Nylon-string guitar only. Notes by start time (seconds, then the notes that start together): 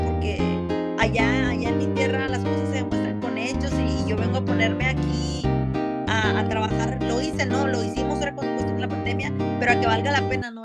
Already playing: G2 A#3 D#4 G4
0.39 F3 C4 D#4 G#4
0.69 C4 D#4 G#4
1.02 C3
1.19 C4 D#4 G#4
1.65 G3 D4 D#4 A#4
1.96 D4 D#4 A#4
2.28 G3
2.45 D4 D#4 A#4
2.91 G#2 G3 C4 D#4
3.22 G3 C4 D#4
3.55 D#3
3.71 G3 C4 D#4
4.17 G2 F3 B3 D4
4.47 F3 B3 D4
4.80 D3
4.97 F3 B3 D4
5.44 C3 A#3 D#4 G4
5.74 A#3 D#4 G4
6.07 G2
6.23 A#3 D#4 G4
6.70 C3 A#3 D#4 G4
7.01 A#3 D#4 G4
7.33 G2
7.50 A#3 D#4 G4
7.96 C3 A#3 D#4 G4
8.42 A#3 D#4 G4
8.60 G2
8.90 A#3 D#4 G4
9.23 C3
9.39 A#3 D#4 G4
9.68 A#3 D#4 G4
9.86 G2
10.17 A#3 D#4 G4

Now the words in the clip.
Porque allá, allá en mi tierra las cosas se demuestran con hechos y, y yo vengo a ponerme aquí a, a, trabajar, lo hice, ¿no? Lo hicimos ahora con cuestión de la pandemia, pero a que valga la pena, ¿no?